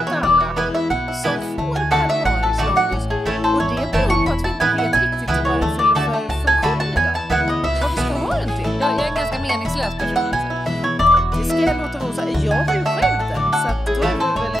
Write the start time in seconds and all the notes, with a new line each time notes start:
Already playing: B2 E3 E4
0.07 B3 E4 C#5
0.23 E1 E2 E4 D5
0.40 B3 F#4
0.56 E3 G#3 B3 E4 B4 G#5
0.74 E4 E5
0.90 B1 B2 E4 F#5
1.08 E4
1.24 E3 G#3 B3 E4 B4 G#5
1.42 B3
1.58 D2 D3 A3
1.75 F#4 G#5
1.91 D3 A3 D4 F#4 A4 D5 F#5 A5
2.09 A3 E5
2.25 A1 A2 F#4 F#5
2.43 A4
2.58 D3 A3 D4 F#4 D5 A5
2.76 D4 F#4 F#5
2.91 A1 A2 C#4
3.10 A3 G#4
3.25 A1 E3 A3 C#4 E4 A4 C#5 A5
3.44 A4 C5
3.59 G#1 E2 E4 C#5
3.77 C#4 E5
3.93 F#1 E3 A3 C#4 E4 C#5 A5
4.10 A3 C#6
4.26 E1 E2 E4 B5
4.44 E4 A5
4.60 A1 E3 G#3 B3 E4 B4 G#5
4.78 B3 E4 F#5
4.93 B1 B2 E4 G#5
5.12 E4
5.28 C#2 E3 G#3 B3 E4 B4 E5 G#5
5.45 E3 C#5
5.61 D2 D3 A3 A4
5.79 F#4 D5
5.95 D3 A3 D4 F#4 A4 D5 A5
6.13 A3 D4 F#4
6.29 C#2 A2 F#4 A5
6.47 A4 G#5
6.62 D2 D3 A3 D4 F#4 D5 A5 B5
6.80 F#4 A5
6.96 E2 B3 G#5
7.14 E4 A5
7.30 D2 E3 G#3 B3 E4 B4 F#5 G#5
7.47 B3 E4 D#5
7.63 C#2 B2 E4 E5
7.81 E4 B4
7.97 B1 E3 G#3 B3 E4 B4 G#5
8.15 E4
8.31 A1 A2 C#4
8.48 G#4
8.64 E3 A3 C#4 E4 A4
8.81 A4 C5
8.98 E1 G#2 E4 C#5
9.16 A3 E5
9.32 F#2 C#4 A5
9.49 A3 C#6
9.65 E1 E2 E4 B5
9.83 E4 A5
9.99 E3 G#3 B3 E4 G#5
10.16 E4 F#5
10.32 B1 B2 B3 G#5
10.50 E4
10.66 E3 G#3 B3 E4 E5
10.83 B3 E4 C#5
10.99 E1 E2 E4 D5
11.16 F#4
11.32 E3 G#3 B3 E4 B4
11.50 E4 E5
11.67 B1 B2 B3 F#5
11.84 E4
12.00 E3 G#3 B3 E4
12.18 E4
12.34 D2 D3 F#4
12.51 A3 G#5
12.67 D3 A3 D4 F#4 F#5
12.86 A3 E5
13.01 A1 A2 D4 F#5
13.19 A3 A4
13.34 D3 A3 D4 F#4 D5
13.52 A4 F#5
13.68 A1 A2 C#4
13.86 E4 G#4
14.01 E3 A3 C#4 E4 A4 C#5 A5
14.20 C#4 E4 A4 C5
14.36 E1 G#2 A3 C#5
14.54 E4 E5